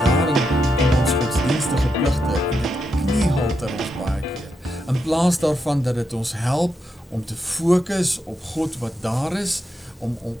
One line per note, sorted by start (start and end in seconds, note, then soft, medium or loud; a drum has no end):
0.00 2.90 D4 medium
0.00 2.90 F4 medium
0.00 2.90 A4 medium
0.06 0.19 F2 loud
0.06 0.19 F3 medium
0.06 0.19 C4 medium
0.06 0.22 C4 medium
0.06 0.19 D4 medium
0.06 0.21 F4 medium
0.06 0.20 A4 loud
0.06 kick medium
0.06 closed hi-hat medium
0.21 0.27 C4 soft
0.21 0.27 D4 soft
0.21 muted clean electric guitar stroke soft
0.35 muted clean electric guitar stroke soft
0.35 snare loud
0.35 closed hi-hat medium
0.50 0.62 D2 medium
0.50 0.61 F3 medium
0.50 0.62 C4 medium
0.50 0.62 D4 medium
0.50 muted clean electric guitar stroke soft
0.63 0.76 C2 medium
0.63 closed hi-hat medium
0.78 0.92 C#2 medium
0.78 0.90 D3 medium
0.78 0.90 C4 medium
0.78 0.91 F4 medium
0.78 0.92 B4 medium
0.78 snare soft
0.78 closed hi-hat medium
0.92 1.16 D2 loud
0.92 1.05 F3 medium
0.92 1.05 C4 medium
0.92 1.05 D4 loud
0.92 muted clean electric guitar stroke soft
0.92 kick loud
0.92 closed hi-hat medium
1.07 1.20 C4 medium
1.07 1.21 F4 medium
1.07 1.20 A4 medium
1.21 1.34 D3 medium
1.21 muted clean electric guitar stroke soft
1.21 closed hi-hat medium
1.35 1.47 F3 medium
1.35 1.48 C4 medium
1.35 1.48 D4 medium
1.35 muted fingered electric bass stroke soft
1.35 muted clean electric guitar stroke soft
1.35 kick medium
1.35 snare soft
1.35 closed hi-hat medium
1.49 1.62 D3 medium
1.49 muted clean electric guitar stroke soft
1.49 snare loud
1.49 closed hi-hat loud
1.65 1.76 F3 medium
1.65 1.76 C4 medium
1.65 1.76 D4 medium
1.65 muted fingered electric bass stroke soft
1.65 muted clean electric guitar stroke soft
1.77 1.91 C2 medium
1.77 kick loud
1.77 snare soft
1.77 closed hi-hat medium
1.94 2.06 C4 medium
1.94 2.07 F4 medium
1.94 2.08 B4 loud
2.06 2.30 D2 medium
2.06 muted clean electric guitar stroke soft
2.06 kick medium
2.06 closed hi-hat medium
2.22 2.33 F3 medium
2.22 2.33 C4 medium
2.22 2.34 D4 medium
2.22 muted clean electric guitar stroke soft
2.35 2.52 C4 medium
2.35 2.52 F4 medium
2.35 2.50 A4 loud
2.35 kick medium
2.35 closed hi-hat medium
2.51 2.62 C2 medium
2.51 2.62 D3 medium
2.51 muted clean electric guitar stroke soft
2.51 snare soft
2.64 2.77 C4 medium
2.64 2.77 D4 medium
2.64 muted clean electric guitar stroke soft
2.64 snare loud
2.64 closed hi-hat medium
2.80 2.91 D3 medium
2.80 muted clean electric guitar stroke medium
2.80 snare soft
2.93 3.06 D2 medium
2.93 3.06 C4 medium
2.93 3.06 D4 medium
2.93 kick medium
2.93 closed hi-hat medium
3.08 3.19 C#2 medium
3.08 3.21 C4 medium
3.08 3.21 F4 medium
3.08 3.22 B4 medium
3.08 closed hi-hat medium
3.21 3.45 D2 medium
3.21 3.34 F3 medium
3.21 3.34 C4 medium
3.21 3.35 D4 loud
3.21 muted clean electric guitar stroke soft
3.21 kick loud
3.21 closed hi-hat loud
3.37 3.50 C4 medium
3.37 3.50 F4 medium
3.37 3.50 A4 medium
3.49 3.63 D3 medium
3.49 muted clean electric guitar stroke soft
3.49 kick medium
3.49 closed hi-hat medium
3.65 3.77 F3 medium
3.65 3.77 C4 medium
3.65 3.77 D4 medium
3.65 muted clean electric guitar stroke soft
3.65 muted fingered electric bass stroke soft
3.65 snare soft
3.78 3.92 D3 medium
3.78 muted clean electric guitar stroke soft
3.78 snare loud
3.78 closed hi-hat medium
3.95 4.06 F3 medium
3.95 4.06 C4 medium
3.95 4.06 D4 medium
3.95 muted fingered electric bass stroke medium
3.95 muted clean electric guitar stroke soft
4.07 4.20 C2 loud
4.07 4.15 C4 soft
4.07 4.15 D4 soft
4.07 kick medium
4.07 closed hi-hat medium
4.23 4.35 C4 medium
4.23 4.36 F4 medium
4.23 4.37 B4 medium
4.36 4.50 D3 medium
4.36 muted clean electric guitar stroke soft
4.36 closed hi-hat medium
4.52 muted fingered electric bass stroke soft
4.52 muted clean electric guitar stroke soft
4.65 4.78 F2 loud
4.65 4.78 F3 medium
4.65 4.81 C4 medium
4.65 4.78 C4 medium
4.65 4.78 D4 medium
4.65 4.80 F4 medium
4.65 4.79 A4 medium
4.65 kick medium
4.65 closed hi-hat medium
4.80 4.86 C4 soft
4.80 4.86 D4 soft
4.80 muted clean electric guitar stroke soft
4.94 muted clean electric guitar stroke soft
4.94 snare loud
4.94 closed hi-hat medium
5.09 5.21 D2 medium
5.09 5.20 F3 medium
5.09 5.21 C4 medium
5.09 5.21 D4 medium
5.09 muted clean electric guitar stroke medium
5.23 5.35 G1 loud
5.23 closed hi-hat medium
5.38 5.52 G#1 medium
5.38 5.49 D3 medium
5.38 5.51 C4 medium
5.38 5.52 F4 medium
5.38 5.52 B4 medium
5.38 snare soft
5.38 closed hi-hat medium
5.52 5.75 A1 loud
5.52 5.64 G3 medium
5.52 5.64 A3 medium
5.52 5.64 C4 medium
5.52 muted clean electric guitar stroke soft
5.52 kick loud
5.52 closed hi-hat medium
5.67 5.79 C4 medium
5.67 5.80 G4 medium
5.67 5.80 A4 medium
5.80 5.93 A2 medium
5.80 5.93 E3 medium
5.80 muted clean electric guitar stroke soft
5.80 closed hi-hat medium
5.95 6.06 G3 medium
5.95 6.06 A3 medium
5.95 6.07 C4 medium
5.95 muted fingered electric bass stroke soft
5.95 muted clean electric guitar stroke soft
5.95 kick medium
5.95 snare soft
5.95 closed hi-hat medium
6.09 6.21 A2 medium
6.09 6.21 E3 medium
6.09 muted clean electric guitar stroke soft
6.09 snare loud
6.09 closed hi-hat loud
6.24 6.35 G3 medium
6.24 6.35 A3 medium
6.24 6.35 C4 medium
6.24 muted clean electric guitar stroke soft
6.24 muted fingered electric bass stroke soft
6.37 6.50 A1 medium
6.37 6.43 A3 soft
6.37 6.43 C4 soft
6.37 kick medium
6.37 closed hi-hat medium
6.53 6.65 C4 medium
6.53 6.66 G4 medium
6.53 6.67 B4 medium
6.66 6.81 A2 medium
6.66 muted clean electric guitar stroke soft
6.66 kick medium
6.66 snare medium
6.81 6.92 G2 medium
6.81 6.92 G3 medium
6.81 6.92 A3 medium
6.81 6.92 C4 medium
6.81 muted clean electric guitar stroke soft
6.94 7.10 C4 medium
6.94 7.09 G4 medium
6.94 7.09 A4 medium
6.94 snare medium
7.09 7.20 A2 medium
7.09 7.21 A2 medium
7.09 7.21 E3 medium
7.09 muted clean electric guitar stroke soft
7.09 snare medium
7.23 7.35 A3 medium
7.23 7.36 C4 medium
7.23 muted clean electric guitar stroke soft
7.23 snare medium
7.38 7.49 A1 loud
7.38 7.50 A2 medium
7.38 7.50 E3 medium
7.38 muted clean electric guitar stroke soft
7.52 7.64 C2 medium
7.52 7.64 A3 medium
7.52 7.65 C4 medium
7.52 snare medium
7.66 7.78 G#1 medium
7.66 7.81 C4 medium
7.66 7.81 G4 medium
7.66 7.80 B4 medium
7.66 snare medium